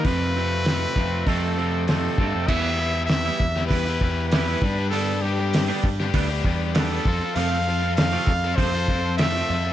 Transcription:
<<
  \new Staff \with { instrumentName = "String machine" } { \time 4/4 \key f \lydian \tempo 4 = 98 << { r1 | <g' b''>1~ | <g' b''>2.~ <g' b''>8 <a' c'''>8~ | <a' c'''>1 | } \\ { r1 | e''2.~ e''8 d''8~ | d''2.~ d''8 f'8~ | f'1 | } >> }
  \new Staff \with { instrumentName = "Trumpet" } { \time 4/4 \key f \lydian b'2 a'4 a'4 | e''4 e''4 b'4 b'4 | a'8 g'4 r4. a'4 | f''4 f''4 c''4 e''4 | }
  \new Staff \with { instrumentName = "Overdriven electric guitar" } { \time 4/4 \key f \lydian <f, c f a c'>8 <f, c f a c'>8 <f, c f a c'>8 <f, c f a c'>8 <f, c f a c'>8 <f, c f a c'>8 <f, c f a c'>8 <f, c f a c'>8 | <e b e' g'>8 <e b e' g'>16 <e b e' g'>8 <b e' g'>8 <b e' g'>8 <b e' g'>16 <e b e' g'>8 <e b e' g'>16 <b e' g'>16 <g b d' g'>16 <b d' g'>16 | <g b d' g'>8 <g b d' g'>16 <g b d' g'>8 <b d' g'>8 <b d' g'>8 <b d' g'>16 <g b d' g'>8 <g b d' g'>16 <b d' g'>16 <f c' f' a'>16 <c' f' a'>16 | <f c' f' a'>8 <f c' f' a'>16 <f c' f' a'>8 <c' f' a'>8 <c' f' a'>8 <c' f' a'>16 <f c' f' a'>8 <f c' f' a'>16 <c' f' a'>16 <f c' f' a'>16 <c' f' a'>16 | }
  \new Staff \with { instrumentName = "Clean electric guitar" } { \clef bass \time 4/4 \key f \lydian <f, c f a c'>8 <f, c f a c'>8 <f, c f a c'>8 <f, c f a c'>8 <f, c f a c'>8 <f, c f a c'>8 <f, c f a c'>8 <f, c f a c'>8 | <e g b e'>16 r4 <e g b e'>16 r8 <e g b e'>16 r8. <e g b e'>16 <e g b e'>16 r8 | <d g b d'>16 r4 <d g b d'>16 r8 <d g b d'>16 r8. <d g b d'>16 <d g b d'>16 r8 | <c f a c'>16 r4 <c f a c'>16 r8 <c f a c'>16 r8. <c f a c'>16 <c f a c'>16 r8 | }
  \new Staff \with { instrumentName = "Picked electric bass" } { \clef bass \time 4/4 \key f \lydian f,4. f,8 f,4. g,16 f,16 | e,4. e,8 e,8 e,4 g,8~ | g,4. g,8 d,8 e,4 f,16 r16 | f,4. f,8 f,8 f,4 f,8 | }
  \new DrumStaff \with { instrumentName = "Drums" } \drummode { \time 4/4 <hho bd>4 <hho sn>8 bd8 <hho bd>4 <hho sn>8 bd8 | <cymc bd>4 <hho sn>8 bd16 sn16 <hho bd>8 bd8 <hho sn>8 bd8 | hho4 <hho sn>8 bd16 sn16 <hho bd>8 bd8 <hho sn>8 bd8 | hho4 <hho sn>8 bd8 <hho bd>8 bd8 <hho sn>4 | }
>>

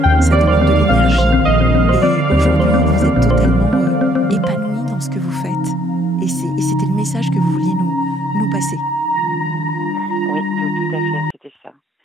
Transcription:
<<
  \new Staff \with { instrumentName = "Synth texture" } { \time 4/4 \key des \major \tempo 4 = 106 f''1~ | f''1 | bes''1~ | bes''1~ |
bes''1 | }
  \new Staff \with { instrumentName = "Synth keys" } { \time 4/4 \key des \major g''8 d''4 f''4 ees''4 d''8~ | d''2.~ d''8 r8 | r1 | r1 |
r1 | }
  \new Staff \with { instrumentName = "Synth arpeggio sound" } { \time 4/4 \key des \major r16 c'16 c'16 c''16 c'16 r16 c'16 c'16 c''16 c'16 r16 c'16 c'16 c''16 c'16 r16 | c'16 c'16 c''16 c'16 r16 c'16 c'16 c''16 c'16 r16 c'16 c'16 c'16 c'16 g16 c''16 | r1 | r1 |
r1 | }
  \new Staff \with { instrumentName = "Analog synth pad" } { \clef bass \time 4/4 \key des \major << { <d ees f>1~ | <d ees f>1 | <des f ees'>1~ | <des f ees'>1 |
<ees g f'>1 | } \\ { g1~ | g1 | c'1 | des'1 |
d'1 | } >> }
  \new Staff \with { instrumentName = "Detuned saw bass" } { \clef bass \time 4/4 \key des \major ees,4. bes,,4 bes,,4 r8 | ees,4. bes,,4 r4. | r1 | r1 |
r1 | }
>>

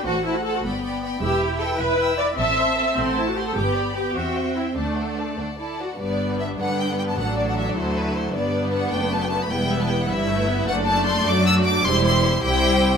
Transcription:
<<
  \new Staff \with { instrumentName = "Violin section" } { \time 6/8 \key g \major \tempo 4. = 102 a''8 a''8 a''8 b''8 b''8 b''8 | e'''8 b''8 e'''8 b''8 e'''8 b''8 | c'''8 a''8 c'''8 c'''8 a''8 c'''8 | d'''8 b''8 d'''8 e''8 g''8 e''8 |
a''8 fis''8 a''8 fis''8 a''8 fis''8 | d''4 e''8 fis''8 g''16 fis''16 g''16 a''16 | fis''8 d''16 fis''16 e''16 d''16 c''8 b'8 c''8 | d''4 fis''8 g''8 a''16 g''16 a''16 b''16 |
g''8 e''16 a''16 g''16 fis''16 e''4. | fis''8 a''8 c'''8 d'''8 e'''8 d'''8 | c'''8 c'''4 g''4. | }
  \new Staff \with { instrumentName = "Violin section" } { \time 6/8 \key g \major << { <c'' fis''>8 <c'' fis''>8 <c'' fis''>8 <d'' g''>8 <d'' g''>8 <d'' g''>8 | <b' g''>8 e''8 <b' g''>8 e''8 <b' g''>8 e''8 | <a' a''>8 <c'' c'''>8 <a' a''>8 <a' fis''>8 <c'' a''>8 <a' fis''>8 | <b' g''>8 <d'' b''>8 <b' g''>8 <e'' g''>8 <c'' e''>8 <e'' g''>8 |
<a' d''>8 <a' d''>8 <a' d''>8 <a' d''>8 <a' d''>8 <a' d''>8 | b'4. b'4. | a'2. | b'2. |
b'4. b'4. | d''2. | c''4. c''4. | } \\ { r2. | r2. | r2. | r2. |
r2. | d'2. | d'4. e'4. | d'2. |
e'2. | a'4. fis'4. | g'4. g'4. | } >> }
  \new Staff \with { instrumentName = "Viola section" } { \time 6/8 \key g \major << { fis'8 e'16 fis'16 a'16 fis'16 r4. | g'4 a'8 b'4 d''8 | e''4. c'8 e'16 fis'16 g'16 a'16 | g'4 g'8 fis'4 e'8 |
a4. r4. | b4. b4. | d'4. a4. | b2. |
b4. e'4. | d'4. d'4. | e'4. e'4. | } \\ { r2. | r2. | r2. | r2. |
r2. | g4. d4. | fis2. | g4. a4. |
g4. g8 a8 b8 | a2. | g4. g4. | } >> }
  \new Staff \with { instrumentName = "Cello section" } { \clef bass \time 6/8 \key g \major a4. b4. | e'2. | c'4. a4. | b4. c'4. |
d'4. d'8 e'8 fis'8 | g,4. g4. | a,4. d4. | g,4. fis,4. |
e,4. g,4. | fis,4. fis4. | e,4. c,4. | }
  \new Staff \with { instrumentName = "Double bass section" } { \clef bass \time 6/8 \key g \major a,,4. g,,4. | e,,4. e,,4. | a,,4. a,,4. | g,,4. e,4. |
d,4. d,4. | g,,4. g,4. | a,,4. d,4. | g,,4. fis,,4. |
e,,4. g,,4. | fis,,4. fis,4. | e,,4. c,4. | }
>>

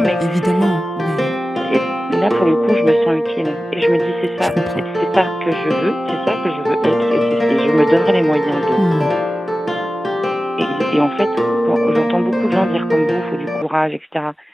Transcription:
<<
  \new Staff \with { instrumentName = "Kora" } { \time 12/8 \key f \major \tempo 4. = 106 << { r1. | r1. | r1. | g''16 f''16 e''16 d''16 e''16 f''16 e''16 d''16 c''16 bes'16 a'16 bes'16 a'16 bes'16 c''16 bes'16 a'16 g'16 f'16 a'16 g'16 f'16 e'16 d'16~ |
d'16 r1 r4. r16 | r1. | } \\ { d''8 r8 a'4. g'4. f'4. a'8~ | a'8 r8 d''4. c''4. bes'4. d''8~ | d''8 r8 a'4. g'4. f'4. a'8~ | a'8 r1 r4. |
r4 a'4. g'4. f'4. a'8~ | a'8 r8 d''4. c''4. bes'4. d''8 | } >> }
  \new Staff \with { instrumentName = "Kora" } { \clef bass \time 12/8 \key f \major f4 r8 f'4 r8 c'4 r8 c'4 r8 | bes,4 r8 bes4 r8 f4 r8 f4 r8 | f4 r8 f'4 r8 c'4 r8 c'4 r8 | bes,4 r8 bes4 r8 f4 r8 f4 r8 |
f4 r8 f'4 r8 c'4 r8 c'4 r8 | bes,4 r8 bes4 r8 f4 r8 f4 r8 | }
>>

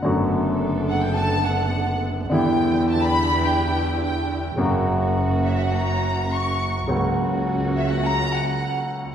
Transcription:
<<
  \new Staff \with { instrumentName = "Violin section" } { \time 4/4 \key fis \phrygian \tempo 4 = 105 r4. fis''16 g''16 a''8 fis''4 r8 | g''4 a''16 b''8. g''4 g''8. r16 | r4. e''16 fis''16 ais''4 cis'''8. r16 | r4. e''16 fis''16 ais''8 fis''4 r8 | }
  \new Staff \with { instrumentName = "String section" } { \time 4/4 \key fis \phrygian <b d' a'>1 | <d' e' g'>1 | <ais cis' fis'>1 | <ais cis' fis'>1 | }
  \new Staff \with { instrumentName = "Grand piano" } { \clef bass \time 4/4 \key fis \phrygian <fis, d fis a b fis'>1 | <e, d e g b e'>1 | <fis, cis fis ais fis'>1 | <cis, cis fis ais fis'>1 | }
  \new Staff \with { instrumentName = "Double bass" } { \clef bass \time 4/4 \key fis \phrygian fis,,1 | e,1 | fis,,1 | cis,1 | }
>>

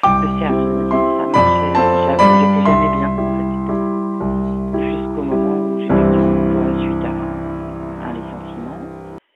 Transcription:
\new Staff \with { instrumentName = "Grand piano" } { \time 3/4 \key c \major \tempo 4 = 116 << { <g'' d'''>2 <e'' c'''>4 | <d'' b''>4 <c'' a''>4 <d'' b''>4 | <e'' c'''>2.~ | <e'' c'''>2~ <e'' c'''>8 r8 |
<c, g, e g c' e'>2.~ | <c, g, e g c' e'>2. | } \\ { c,4 <c' e' g'>4 <c' e' g'>4 | f,4 <c' f' a'>4 <g, g d' g'>4 | c,4 <g e' g'>4 <g e' g'>4 | c,4 <g e' g'>4 <g e' g'>4 |
r2. | r2. | } >> }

